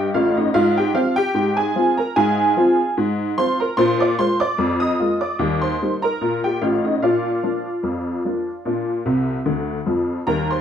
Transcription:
Already playing: G4 D#5
0.14 A1 A2 F4 F5
0.37 D#4 D#5
0.54 G#2 F4 F5
0.78 G4 G5
0.94 F3 C4 F4 F5
1.16 G4 G5
1.34 G#2
1.57 G#4 G#5
1.76 F3 C4 F4
1.97 A#4 A#5
2.16 G#2 G#4 F5 G#5
2.57 F3 C4 F4
2.98 G#2
3.38 F3 C4 F4 C5 C6
3.60 A#4 A#5
3.77 A#2 D4 C5 C6
4.00 D5 D6
4.19 G#3 A#3 F4 C5 C6
4.40 D5 D6
4.58 F2
4.80 D#5 D#6
4.99 G#3 A#3 F4
5.21 D5 D6
5.39 D#2 G3
5.61 C5 C6
5.82 G3 A#3 D#4
6.02 A#4 A#5
6.21 A#2
6.44 G4 G5
6.61 A1 A2 F4 F5
6.84 D#4 D#5
7.02 A#2 D4 F4 D5 F5
7.43 F3 A#3 D4
7.83 F2
8.25 F3 A#3 D4
8.65 A#2 D4
9.06 C2 C3
9.46 D2 D3
9.86 F2 F3
10.27 D#2 G3 A#4 A#5
10.51 C5 C6

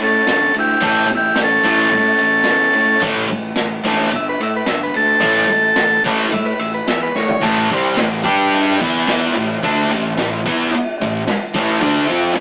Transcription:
0.00 A2 C#4 A4
0.27 G1 C#4 A4, snare, ride
0.54 D2, ride
0.59 E4 G4
0.80 A1 A2 E3 A3, kick, ride
0.87 E4 G4
1.08 A1, ride
1.15 E4 G4
1.36 A1, snare, ride
1.43 C#4 A4
1.63 A1 A2 E3 A3, ride
1.91 A2, ride
2.18 A1, ride
2.44 snare, ride
2.49 E2
2.73 A2, ride
3.00 A1 A2 E3 A3, kick, ride
3.28 ride
3.32 A1
3.56 A1, snare, ride
3.83 E1 A2 E3 A3, ride
4.11 G1, ride
4.16 E5
4.29 B4
4.40 A2 E5, ride
4.56 B4
4.66 G1 E5, snare, ride
4.83 B4
4.94 D2 A4, ride
5.20 A1 A2 E3 A3, kick, ride
5.49 A1, ride
5.76 A1, snare, ride
6.04 A1 A2 E3 A3, ride
6.31 A2 E5, ride
6.45 B4
6.59 A1 E5, ride
6.74 B4
6.87 E2 E5, snare, ride
7.03 B4
7.15 A2 C#5, snare
7.28 floor tom
7.42 A1 A2 E3 A3, kick, crash
7.70 C2 C3 G3 C4, kick, ride
7.97 A1 A2 E3, snare, ride
8.23 G2 G3 D4 G4, kick, ride
8.54 ride
8.80 E2 E3 B3 E4, kick, ride
9.07 snare, ride
9.34 A1 A2 E3, ride
9.63 D2 D3 A3 D4, kick, ride
9.90 A1 A2 E3, ride
10.17 A1 A2 E3, snare, ride
10.46 E2 E3 B3 E4, kick, ride
10.72 muted distorted electric guitar stroke, muted fingered electric bass stroke, ride
11.00 A1 A2 E3, ride
11.27 muted fingered electric bass stroke, muted distorted electric guitar stroke, snare, ride
11.54 A1 A2 E3 A3, kick, ride
11.81 D2 D3 A3 D4, kick, ride
12.08 F2 F3 C4 F4, ride
12.35 D3 A3, snare, ride

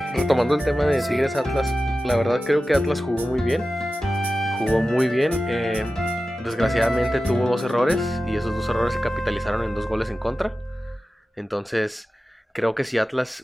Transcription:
Already playing: G2 D3 A4 D5 E5 G5
0.07 shaker
0.16 F2 F3 F5, shaker
0.28 shaker
0.38 G4, shaker
0.49 shaker
0.59 C2 F4 D5, shaker
0.79 F2 F4 E5
0.92 shaker
1.02 C5
1.24 F4 F5
1.35 A5, shaker
1.45 C2 C3 G4 G5
1.56 shaker
1.67 G4, shaker
1.77 shaker
1.87 G4
1.99 shaker
2.09 G2 G3, shaker
2.30 A4
2.42 shaker
2.52 D4
2.63 shaker
2.74 F2 F3, shaker
2.85 shaker
2.95 G4, shaker
3.16 C2 F4, shaker
3.38 F2 F4
3.49 shaker
3.59 C5 F5
3.80 F4
3.93 shaker
4.02 G2 D5 G5
4.14 shaker
4.24 D5, shaker
4.35 shaker
4.46 D5
4.56 shaker
4.66 D2 D3 D5, shaker
4.88 E5
4.99 shaker
5.10 A4
5.21 shaker
5.31 F2 F3 F5, shaker
5.52 G5
5.64 F5
5.74 C2 E5, shaker
5.85 D5, shaker
5.96 F2 F4 E5 F5
6.06 F5, shaker
6.17 E5
6.27 D5
6.38 C5
6.49 B4, shaker
6.59 C2 C3 A4 E5
6.70 B4
6.82 A4, shaker
6.92 B4, shaker
7.03 A4, shaker
7.14 G4
7.25 G2 G3 F4, shaker
7.35 E4
7.46 F4
7.57 G4, shaker
7.68 F4, shaker
7.78 E4
7.89 F1 F3 C5, shaker
7.94 F4 F5

